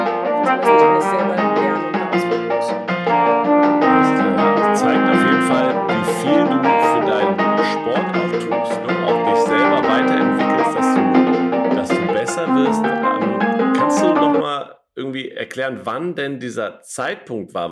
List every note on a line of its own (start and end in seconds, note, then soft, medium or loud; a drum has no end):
0.00 0.25 A#2 medium
0.00 0.24 F3 medium
0.06 cowbell loud
0.06 high conga soft
0.06 low agogo loud
0.06 maracas medium
0.25 0.44 F3 medium
0.25 0.55 A#3 medium
0.25 0.44 D4 loud
0.25 0.56 A#4 medium
0.25 0.56 D5 medium
0.25 high conga soft
0.25 low agogo medium
0.25 maracas soft
0.43 0.54 F3 medium
0.43 0.53 C4 loud
0.43 cowbell medium
0.43 high conga medium
0.43 low timbale medium
0.43 maracas soft
0.62 1.14 D#2 loud
0.62 0.99 D#3 medium
0.62 0.78 G3 medium
0.62 0.98 A#3 loud
0.62 0.78 G4 medium
0.62 0.78 A#4 medium
0.62 cowbell medium
0.62 high conga soft
0.62 low agogo medium
0.62 maracas medium
0.81 0.96 D#3 medium
0.81 0.97 D#4 medium
0.81 0.97 D#5 medium
0.81 cowbell loud
0.81 high conga soft
0.81 low conga medium
0.81 low agogo loud
0.81 maracas medium
1.00 1.19 A#2 medium
1.00 1.31 G3 medium
1.00 1.19 G3 loud
1.00 1.32 G4 medium
1.00 1.32 A#4 medium
1.00 high conga soft
1.00 maracas soft
1.18 2.07 G#1 medium
1.18 1.29 A#2 medium
1.18 1.29 G3 medium
1.18 cowbell medium
1.18 high conga medium
1.18 low timbale medium
1.18 low agogo medium
1.18 maracas soft
1.37 1.73 C3 medium
1.37 1.53 D#3 medium
1.37 1.74 G#3 medium
1.37 1.53 D#4 medium
1.37 1.53 D#5 medium
1.37 cowbell medium
1.37 high conga loud
1.37 low agogo loud
1.37 maracas medium
1.55 1.87 D#3 medium
1.55 1.87 D#4 medium
1.55 1.87 D#5 medium
1.55 cowbell loud
1.55 high conga soft
1.55 maracas medium
1.74 high conga soft
1.74 low agogo medium
1.74 maracas soft
1.94 2.09 F#3 medium
1.94 2.10 F#4 medium
1.94 2.10 G#4 medium
1.94 cowbell medium
1.94 high conga loud
1.94 low timbale medium
1.94 low agogo loud
1.94 maracas soft
2.12 2.65 A#1 loud
2.12 2.43 F3 medium
2.12 2.44 F4 medium
2.12 2.44 F5 loud
2.12 cowbell medium
2.12 low agogo medium
2.12 maracas medium
2.31 cowbell loud
2.31 high conga soft
2.31 maracas loud
2.50 2.81 A#3 medium
2.50 2.81 A#4 medium
2.50 2.81 D5 medium
2.50 high conga soft
2.50 low agogo loud
2.50 maracas soft
2.68 3.57 A#1 medium
2.68 cowbell medium
2.68 high conga soft
2.68 low timbale medium
2.68 maracas soft
2.88 3.19 F3 loud
2.88 3.19 F4 loud
2.88 3.19 F5 loud
2.88 cowbell medium
2.88 high conga soft
2.88 maracas medium
3.06 3.42 D3 medium
3.06 3.42 A#3 loud
3.06 cowbell loud
3.06 high conga soft
3.06 low agogo loud
3.06 maracas medium
3.25 3.56 A#3 medium
3.25 3.57 A#4 medium
3.25 3.57 D5 medium
3.25 high conga soft
3.25 low agogo medium
3.25 maracas soft
3.44 3.80 F3 loud
3.44 3.80 D4 loud
3.44 cowbell medium
3.44 high conga medium
3.44 low timbale medium
3.44 maracas soft
3.62 4.15 D#2 loud
3.62 3.78 G3 medium
3.62 3.79 G4 medium
3.62 3.79 A#4 medium
3.62 cowbell medium
3.62 high conga soft
3.62 low agogo medium
3.62 maracas medium
3.81 3.97 D#3 medium
3.81 4.35 D#3 medium
3.81 4.35 C4 loud
3.81 3.97 D#4 loud
3.81 3.97 D#5 medium
3.81 cowbell loud
3.81 high conga soft
3.81 low conga medium
3.81 low agogo loud
3.81 maracas medium
4.00 4.31 G3 medium
4.00 4.32 G4 medium
4.00 4.32 A#4 medium
4.00 high conga soft
4.00 low conga medium
4.00 maracas soft
4.19 5.07 G#1 loud
4.19 cowbell medium
4.19 high conga medium
4.19 low timbale loud
4.19 low agogo loud
4.19 maracas soft
4.38 4.58 D3 medium
4.38 4.53 D#3 loud
4.38 4.58 A#3 medium
4.38 4.53 D#4 loud
4.38 4.54 D#5 loud
4.38 cowbell medium
4.38 high conga medium
4.38 low agogo loud
4.38 maracas medium
4.56 4.75 C3 medium
4.56 4.87 D#3 medium
4.56 4.75 G#3 loud
4.56 4.87 D#4 medium
4.56 4.88 D#5 medium
4.56 cowbell loud
4.56 high conga soft
4.56 maracas medium
4.76 5.33 D#3 medium
4.76 5.70 C4 loud
4.76 high conga soft
4.76 low agogo medium
4.76 maracas soft
4.94 5.09 F#3 medium
4.94 5.10 F#4 medium
4.94 5.10 G#4 medium
4.94 cowbell medium
4.94 high conga loud
4.94 low timbale medium
4.94 low agogo loud
4.94 maracas soft
5.12 5.65 A#1 loud
5.12 5.43 F3 medium
5.12 5.44 F4 medium
5.12 5.44 F5 medium
5.12 cowbell medium
5.12 high conga loud
5.12 low agogo medium
5.12 maracas medium
5.32 cowbell loud
5.32 low conga medium
5.32 maracas medium
5.50 5.81 A#3 medium
5.50 5.82 A#4 medium
5.50 5.82 D5 medium
5.50 low conga loud
5.50 low agogo loud
5.50 maracas soft
5.69 6.58 A#1 medium
5.69 5.88 A#2 medium
5.69 5.88 G3 medium
5.69 cowbell medium
5.69 low timbale medium
5.69 maracas soft
5.88 6.27 A2 medium
5.88 6.19 F3 loud
5.88 6.27 F3 medium
5.88 6.20 F4 medium
5.88 6.20 F5 loud
5.88 cowbell medium
5.88 low conga medium
5.88 maracas medium
6.07 cowbell loud
6.07 high conga soft
6.07 low agogo loud
6.07 maracas loud
6.25 6.45 F3 medium
6.25 6.57 A#3 medium
6.25 6.45 D4 loud
6.25 6.57 A#4 medium
6.25 6.57 D5 medium
6.25 high conga soft
6.25 low agogo medium
6.25 maracas soft
6.44 6.63 F3 medium
6.44 6.63 C4 loud
6.44 cowbell medium
6.44 high conga medium
6.44 low timbale medium
6.44 maracas soft
6.63 7.16 D#2 loud
6.63 6.99 D#3 medium
6.63 6.79 G3 medium
6.63 6.99 A#3 loud
6.63 6.79 G4 medium
6.63 6.79 A#4 medium
6.63 cowbell medium
6.63 high conga soft
6.63 low agogo medium
6.63 maracas medium
6.82 6.98 D#3 medium
6.82 6.98 D#4 medium
6.82 6.98 D#5 medium
6.82 cowbell loud
6.82 high conga soft
6.82 low conga medium
6.82 low agogo loud
6.82 maracas medium
7.01 7.20 A#2 medium
7.01 7.32 G3 medium
7.01 7.19 G3 medium
7.01 7.32 G4 medium
7.01 7.32 A#4 medium
7.01 high conga soft
7.01 maracas soft
7.19 8.08 G#1 medium
7.19 7.29 A#2 medium
7.19 7.29 G3 medium
7.19 cowbell medium
7.19 high conga medium
7.19 low timbale medium
7.19 low agogo medium
7.19 maracas soft
7.38 7.74 C3 medium
7.38 7.54 D#3 loud
7.38 7.74 G#3 medium
7.38 7.54 D#4 loud
7.38 7.54 D#5 loud
7.38 cowbell medium
7.38 high conga medium
7.38 low agogo loud
7.38 maracas medium
7.57 7.88 D#3 medium
7.57 7.89 D#4 medium
7.57 7.89 D#5 medium
7.57 cowbell loud
7.57 high conga soft
7.57 maracas medium
7.76 high conga soft
7.76 low agogo medium
7.76 maracas soft
7.95 8.10 F#3 medium
7.95 8.10 F#4 medium
7.95 8.11 G#4 medium
7.95 cowbell medium
7.95 high conga loud
7.95 low timbale medium
7.95 low agogo loud
7.95 maracas soft
8.13 8.66 A#1 loud
8.13 8.45 F3 medium
8.13 8.45 F4 medium
8.13 8.45 F5 medium
8.13 cowbell medium
8.13 low agogo medium
8.13 maracas medium
8.33 cowbell loud
8.33 high conga soft
8.33 maracas medium
8.51 8.82 A#3 medium
8.51 8.83 A#4 medium
8.51 8.83 D5 medium
8.51 high conga soft
8.51 low agogo loud
8.51 maracas soft
8.70 9.58 A#1 medium
8.70 cowbell medium
8.70 high conga soft
8.70 low timbale loud
8.70 maracas soft
8.88 9.20 F3 loud
8.88 9.20 F4 medium
8.88 9.20 F5 medium
8.88 cowbell medium
8.88 high conga soft
8.88 maracas medium
9.08 9.44 D3 medium
9.08 9.43 A#3 loud
9.08 cowbell loud
9.08 high conga soft
9.08 low agogo loud
9.08 maracas medium
9.26 9.58 A#3 medium
9.26 9.58 A#4 medium
9.26 9.58 D5 medium
9.26 high conga soft
9.26 low agogo medium
9.26 maracas soft
9.45 9.84 F3 medium
9.45 9.83 D4 loud
9.45 cowbell medium
9.45 high conga medium
9.45 low timbale medium
9.45 maracas soft
9.64 10.17 D#2 loud
9.64 9.80 G3 medium
9.64 9.80 G4 medium
9.64 9.80 A#4 medium
9.64 cowbell medium
9.64 high conga soft
9.64 low agogo medium
9.64 maracas medium
9.83 9.99 D#3 medium
9.83 10.36 D#3 medium
9.83 10.36 C4 loud
9.83 9.99 D#4 medium
9.83 9.99 D#5 medium
9.83 cowbell loud
9.83 high conga soft
9.83 low conga medium
9.83 low agogo loud
9.83 maracas medium
10.02 10.33 G3 medium
10.02 10.33 G4 medium
10.02 10.33 A#4 medium
10.02 high conga soft
10.02 low conga medium
10.02 maracas soft
10.20 11.08 G#1 medium
10.20 cowbell medium
10.20 high conga medium
10.20 low timbale medium
10.20 low agogo medium
10.20 maracas soft
10.39 10.55 D#3 medium
10.39 10.58 D#3 medium
10.39 10.57 C4 medium
10.39 10.55 D#4 medium
10.39 10.55 D#5 loud
10.39 cowbell medium
10.39 high conga medium
10.39 low agogo loud
10.39 maracas medium
10.58 10.89 D#3 medium
10.58 10.69 D#3 medium
10.58 10.67 A#3 medium
10.58 10.90 D#4 medium
10.58 10.90 D#5 medium
10.58 cowbell loud
10.58 high conga soft
10.58 maracas medium
10.77 11.31 D#3 medium
10.77 11.86 C4 medium
10.77 high conga soft
10.77 low agogo medium
10.77 maracas soft
10.96 11.12 F#3 medium
10.96 11.12 F#4 medium
10.96 11.12 G#4 medium
10.96 cowbell medium
10.96 high bongo loud
10.96 high conga loud
10.96 low timbale medium
10.96 low agogo loud
10.96 maracas soft
11.14 11.67 A#1 loud
11.14 11.46 F3 loud
11.14 11.45 F4 medium
11.14 11.46 F5 medium
11.14 cowbell medium
11.14 high bongo medium
11.14 high timbale loud
11.14 low agogo medium
11.14 maracas medium
11.27 high timbale loud
11.33 cowbell loud
11.33 high conga soft
11.33 maracas medium
11.40 high timbale medium
11.52 11.83 A#3 medium
11.52 11.83 A#4 medium
11.52 11.83 D5 medium
11.52 low bongo medium
11.52 high conga soft
11.52 low agogo loud
11.52 maracas soft
11.64 low timbale loud
11.70 12.59 A#1 medium
11.70 cowbell medium
11.70 low bongo loud
11.70 high conga soft
11.70 maracas soft
11.89 12.05 F3 medium
11.89 12.05 F4 loud
11.89 12.05 F5 medium
11.89 cowbell medium
11.89 low bongo loud
11.89 high conga soft
11.89 low timbale medium
11.89 maracas medium
12.02 low timbale medium
12.09 cowbell loud
12.09 high conga soft
12.09 low agogo loud
12.27 12.58 F4 medium
12.27 12.59 F5 medium
12.27 12.59 F6 medium
12.27 high conga soft
12.27 low agogo medium
12.46 12.68 C4 medium
12.46 cowbell medium
12.46 high conga medium
12.46 low timbale medium
12.65 13.17 D#2 loud
12.65 12.86 A3 medium
12.65 12.80 A#3 medium
12.65 12.80 A#4 medium
12.65 12.81 A#5 medium
12.65 cowbell medium
12.65 high conga soft
12.65 low agogo medium
12.84 13.03 A#3 medium
12.84 12.99 G4 medium
12.84 12.99 G5 medium
12.84 13.00 G6 medium
12.84 cowbell loud
12.84 high conga soft
12.84 low conga medium
12.84 low agogo loud
13.03 13.25 D#3 medium
13.03 13.34 C4 medium
13.03 13.34 C5 medium
13.03 13.34 C6 medium
13.03 high conga soft
13.21 14.09 G#1 medium
13.21 13.41 G3 medium
13.21 cowbell medium
13.21 high conga medium
13.21 low timbale medium
13.21 low agogo medium
13.40 13.62 A#3 medium
13.40 13.56 G#4 medium
13.40 13.56 G#5 medium
13.40 13.56 G#6 medium
13.40 cowbell medium
13.40 high conga medium
13.40 low agogo loud
13.59 13.74 G#3 medium
13.59 13.78 C4 medium
13.59 13.75 G#4 medium
13.59 13.75 G#5 medium
13.59 cowbell loud
13.59 high conga soft
13.78 14.09 C4 medium
13.78 13.99 D4 loud
13.78 14.09 C5 medium
13.78 14.09 C6 medium
13.78 high conga soft
13.78 low agogo medium
13.97 14.15 D#4 loud
13.97 cowbell medium
13.97 high conga loud
13.97 low timbale medium
13.97 low agogo loud
14.15 14.41 A#1 loud
14.15 14.41 D4 medium
14.15 14.41 D5 medium
14.15 14.41 D6 medium
14.15 cowbell medium
14.15 low agogo medium
14.34 cowbell loud
14.34 high conga soft